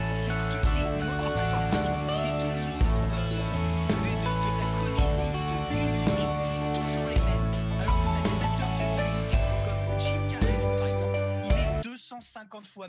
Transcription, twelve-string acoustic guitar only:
0.00 0.10 A3 soft
0.09 0.26 A3 soft
0.09 0.27 C#4 medium
0.09 0.28 E4 medium
0.09 0.28 A4 medium
0.28 0.63 A3 medium
0.28 0.64 C#4 medium
0.28 0.65 E4 medium
0.28 0.65 A4 medium
0.64 0.82 D3 medium
0.64 0.82 A3 medium
0.64 0.83 D4 medium
0.64 0.83 F#4 loud
0.64 0.81 A4 loud
0.83 1.20 D4 soft
0.83 1.19 F#4 soft
0.83 1.18 A4 soft
1.19 1.38 D4 soft
1.19 1.37 F#4 medium
1.19 1.37 A4 medium
1.38 1.73 A3 medium
1.38 1.73 D4 medium
1.38 1.74 F#4 medium
1.38 1.74 A4 medium
1.74 1.91 D3 medium
1.74 1.92 A3 medium
1.74 1.92 D4 medium
1.74 1.92 F#4 loud
1.74 1.91 A4 loud
1.92 2.29 D4 soft
1.92 2.29 F#4 soft
1.92 2.28 A4 medium
2.29 2.47 D4 soft
2.29 2.47 F#4 soft
2.29 2.46 A4 medium
2.47 2.82 A3 medium
2.47 2.83 D4 medium
2.47 2.83 F#4 medium
2.47 2.84 A4 medium
2.83 3.00 A2 medium
2.83 3.01 E3 medium
2.83 3.01 A3 medium
2.83 3.01 C#4 medium
2.83 3.00 E4 medium
2.83 2.99 A4 medium
3.00 3.38 A3 soft
3.00 3.37 C#4 soft
3.00 3.37 E4 medium
3.00 3.36 A4 medium
3.37 3.55 A3 medium
3.37 3.55 C#4 medium
3.37 3.55 E4 medium
3.37 3.55 A4 medium
3.56 3.90 A3 medium
3.56 3.91 C#4 medium
3.56 3.91 E4 medium
3.56 3.91 A4 medium
3.91 4.09 A2 medium
3.91 4.09 E3 medium
3.91 4.09 A3 medium
3.91 4.09 C#4 medium
3.91 4.09 E4 loud
3.91 4.08 A4 loud
4.09 4.46 A3 medium
4.09 4.45 C#4 soft
4.09 4.44 E4 medium
4.09 4.44 A4 medium
4.45 4.61 A3 soft
4.45 4.62 C#4 medium
4.45 4.62 E4 soft
4.45 4.63 A4 medium
4.62 4.97 A3 medium
4.62 4.99 C#4 medium
4.62 4.99 E4 medium
4.62 4.98 A4 medium
4.98 5.16 D3 medium
4.98 5.17 A3 medium
4.98 5.17 D4 medium
4.98 5.16 F#4 medium
4.98 5.15 A4 medium
5.16 5.54 D4 soft
5.16 5.53 F#4 soft
5.16 5.51 A4 medium
5.53 5.72 D4 soft
5.53 5.72 F#4 soft
5.53 5.71 A4 medium
5.72 6.08 A3 medium
5.72 6.08 D4 medium
5.72 6.08 F#4 medium
5.72 6.09 A4 medium
6.08 6.26 D3 medium
6.08 6.26 A3 medium
6.08 6.26 D4 medium
6.08 6.26 F#4 medium
6.08 6.24 A4 medium
6.26 6.63 D4 soft
6.26 6.62 F#4 soft
6.26 6.60 A4 medium
6.61 6.80 D4 medium
6.61 6.81 F#4 medium
6.61 6.80 A4 medium
6.80 7.16 A3 medium
6.80 7.17 D4 medium
6.80 7.17 F#4 medium
6.80 7.18 A4 medium
7.17 7.35 A2 medium
7.17 7.35 E3 loud
7.17 7.35 A3 loud
7.17 7.34 C#4 medium
7.17 7.33 E4 loud
7.17 7.32 A4 loud
7.33 7.72 A3 soft
7.33 7.71 C#4 medium
7.33 7.70 E4 soft
7.33 7.69 A4 medium
7.70 7.88 A3 soft
7.70 7.88 C#4 soft
7.70 7.89 E4 medium
7.70 7.89 A4 medium
7.89 8.24 A3 medium
7.89 8.25 C#4 medium
7.89 8.25 E4 medium
7.89 8.25 A4 medium
8.24 8.43 A2 medium
8.24 8.43 E3 medium
8.24 8.43 A3 medium
8.24 8.43 C#4 medium
8.24 8.42 E4 medium
8.24 8.41 A4 medium
8.42 8.80 A3 medium
8.42 8.79 C#4 medium
8.42 8.79 E4 soft
8.42 8.78 A4 medium
8.79 8.95 A3 soft
8.79 8.98 C#4 medium
8.79 8.98 E4 medium
8.79 8.97 A4 medium
8.97 9.32 A3 medium
8.97 9.33 E4 medium
8.97 9.34 A4 medium
9.33 9.51 G3 medium
9.33 9.52 D4 medium
9.33 9.51 G4 medium
9.33 9.49 B4 medium
9.51 9.88 D4 soft
9.51 9.87 G4 soft
9.51 9.86 B4 soft
9.87 10.04 D4 soft
9.87 10.05 G4 medium
9.87 10.05 B4 medium
10.04 10.40 G3 medium
10.04 10.41 D4 medium
10.04 10.41 G4 medium
10.04 10.42 B4 medium
10.41 10.60 G3 medium
10.41 10.60 D4 medium
10.41 10.59 G4 medium
10.41 10.57 B4 medium
10.58 10.97 D4 soft
10.58 10.96 G4 medium
10.58 10.95 B4 medium
10.96 11.13 D4 soft
10.96 11.14 G4 soft
10.96 11.14 B4 medium
11.14 11.50 G3 medium
11.14 11.50 D4 medium
11.14 11.51 G4 medium
11.14 11.51 B4 medium
11.49 11.68 D3 medium
11.49 11.68 A3 medium
11.49 11.69 E4 medium
11.49 11.68 F#4 medium
11.49 11.67 A4 loud
11.68 11.83 E4 soft
11.68 11.83 F#4 soft
11.68 11.83 A4 soft

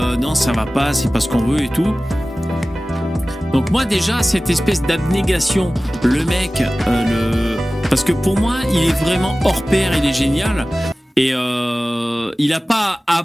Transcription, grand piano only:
0.02 0.32 G3 medium
0.02 0.32 B3 medium
0.02 0.32 C4 medium
0.02 0.33 E4 loud
0.41 0.82 G3 medium
0.41 0.82 B3 medium
0.41 0.82 C4 medium
0.41 0.82 E4 medium
0.93 1.13 G3 medium
0.93 1.14 B3 medium
0.93 1.14 C4 medium
0.93 1.14 E4 loud
1.19 1.90 G3 medium
1.19 1.90 B3 medium
1.19 1.91 C4 medium
1.19 1.91 E4 loud
1.32 1.57 E5 medium
1.58 1.83 G5 medium
1.85 2.09 C6 medium
2.10 2.41 G3 medium
2.10 2.41 B3 medium
2.10 2.41 D4 medium
2.10 2.41 E4 medium
2.50 2.90 G3 medium
2.50 2.90 B3 medium
2.50 2.91 D4 medium
2.50 2.91 E4 loud
3.02 3.83 G3 medium
3.02 3.83 B3 medium
3.02 3.83 D4 medium
3.02 3.83 E4 medium
4.19 4.50 A3 medium
4.19 4.50 B3 medium
4.19 4.50 D4 medium
4.19 4.50 F#4 loud
4.58 4.99 A3 medium
4.58 4.99 B3 medium
4.58 4.99 D4 medium
4.58 4.99 A4 loud
5.10 5.31 A3 medium
5.10 5.31 B3 medium
5.10 5.31 D4 medium
5.10 5.31 F#4 loud
5.37 6.08 A3 medium
5.37 6.08 B3 medium
5.37 6.08 D4 medium
5.37 6.08 A4 loud
5.76 6.24 A5 medium
6.28 6.58 B3 medium
6.28 6.58 D4 medium
6.28 6.59 F#4 medium
6.28 6.59 G4 medium
6.28 6.59 B4 loud
6.67 6.87 B3 medium
6.67 6.87 D4 medium
6.67 6.87 F#4 medium
6.67 6.88 G4 medium
6.67 6.88 B4 medium
6.93 7.24 B3 medium
6.93 7.24 D4 medium
6.93 7.24 F#4 medium
6.93 7.24 G4 medium
6.93 7.24 B4 medium
7.32 7.63 B3 medium
7.32 7.63 D4 medium
7.32 7.63 F#4 medium
7.32 7.63 G4 medium
7.32 7.63 B4 medium
7.71 7.92 B3 medium
7.71 7.92 D4 medium
7.71 7.92 F#4 medium
7.71 7.92 G4 medium
7.71 7.92 B4 medium
7.97 8.28 B3 loud
7.97 8.28 D4 medium
7.97 8.28 F#4 medium
7.97 8.28 G4 medium
7.97 8.28 B4 loud
8.36 8.67 B3 medium
8.36 8.67 C4 medium
8.36 8.67 E4 medium
8.36 8.67 G4 medium
8.36 8.67 B4 loud
8.76 8.96 B3 medium
8.76 8.96 C4 medium
8.76 8.96 E4 medium
8.76 8.96 G4 medium
8.76 8.96 B4 medium
9.02 9.32 B3 medium
9.02 9.32 C4 medium
9.02 9.32 E4 medium
9.02 9.32 G4 medium
9.02 9.32 B4 medium
9.41 9.71 B3 medium
9.41 9.71 C4 medium
9.41 9.72 E4 medium
9.41 9.72 G4 medium
9.41 9.72 A4 medium
9.80 10.00 B3 medium
9.80 10.00 C4 medium
9.80 10.00 E4 medium
9.80 10.01 G4 medium
9.80 10.01 B4 medium
10.06 10.37 B3 medium
10.06 10.37 C4 medium
10.06 10.37 E4 medium
10.06 10.37 G4 medium
10.06 10.37 B4 medium
10.45 10.76 B3 loud
10.45 10.76 D4 medium
10.45 10.76 E4 medium
10.45 10.76 G4 medium
10.45 10.76 B4 loud
10.84 10.92 B3 medium
10.84 10.92 D4 medium
10.84 10.92 E4 medium
10.84 10.92 G4 medium
10.84 10.92 B4 medium

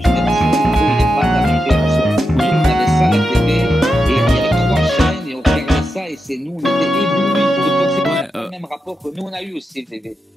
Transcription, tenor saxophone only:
0.05 0.27 F3 medium
0.28 0.72 G#3 medium
0.76 1.20 G#3 medium
1.23 1.45 F#3 medium
1.46 1.68 F3 medium
1.71 2.14 D#3 medium
2.41 2.63 F3 medium
2.64 3.08 F#3 medium
3.13 3.78 A#2 medium
3.83 4.26 C#3 medium
4.29 4.51 D#3 medium
4.54 4.75 F3 medium
4.76 4.91 D#3 medium
4.90 4.99 C#3 medium
5.00 5.06 D#3 medium
5.46 5.52 D#3 medium
5.70 5.76 D#3 medium
6.65 7.31 C#4 medium
7.35 8.01 C#4 medium
8.07 8.22 E4 medium

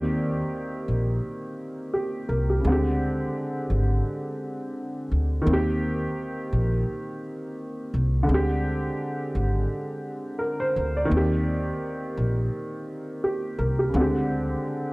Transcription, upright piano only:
0.00 2.57 D#3 medium
0.00 2.59 A#3 medium
0.00 2.61 C4 medium
0.00 1.92 G4 medium
0.00 2.66 D5 medium
1.94 2.27 G4 medium
2.29 2.48 A#4 medium
2.50 2.70 G4 medium
2.60 2.70 C#3 medium
2.60 5.43 G#3 medium
2.67 5.44 D3 medium
2.67 5.45 C4 medium
2.72 5.46 G4 medium
5.42 8.23 D#3 medium
5.42 8.24 A#3 medium
5.49 8.26 C4 medium
5.49 8.28 G4 medium
8.23 10.34 D3 medium
8.23 10.35 G#3 medium
8.30 10.38 C4 medium
8.30 10.39 G4 loud
10.39 10.59 A#4 medium
10.60 10.94 C5 medium
10.97 11.30 D5 medium
11.05 13.87 D#3 medium
11.05 13.89 A#3 medium
11.13 13.91 C4 medium
11.13 13.22 G4 medium
13.24 13.57 G4 medium
13.59 13.77 A#4 medium
13.79 14.00 G4 medium
13.89 13.99 C#3 medium
13.93 14.93 D3 medium
13.93 14.93 G#3 medium
13.93 14.93 C4 medium
14.01 14.93 G4 medium

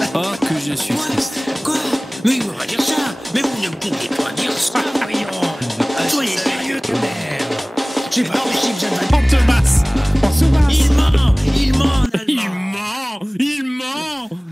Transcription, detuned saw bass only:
0.04 0.69 C2 loud
0.72 1.19 G1 medium
1.17 1.38 D#2 medium
1.36 1.54 C2 loud
1.55 2.20 C2 loud
2.22 2.89 G1 medium
2.87 3.05 C2 medium
3.06 3.71 A#1 loud
3.73 4.21 F1 medium
4.19 4.40 D2 medium
4.38 4.55 A#1 loud
4.57 5.22 A#1 loud
5.23 5.91 F1 medium
5.89 6.06 A#1 medium
6.08 6.73 A#1 loud
6.74 7.23 F1 medium
7.21 7.42 D2 medium
7.40 7.57 A#1 loud
7.59 8.24 A#1 loud
8.26 8.71 F1 medium
9.10 9.75 C2 loud
9.76 10.25 G1 medium
10.23 10.43 D#2 medium
10.42 10.59 C2 loud
10.60 11.25 C2 loud
11.28 11.73 G1 medium
11.74 11.94 D#2 medium
11.93 12.02 G1 loud
12.03 12.06 G1 medium

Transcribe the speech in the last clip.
Oh, que je suis Quoi triste. Quoi Mais il va pas dire ça Mais vous ne pouvez pas dire ça, voyons Ah, Soyez sérieux quand même C'est pas non, mais- possible, ça ne va se masse. Il ment Il ment en Il ment Il ment Oh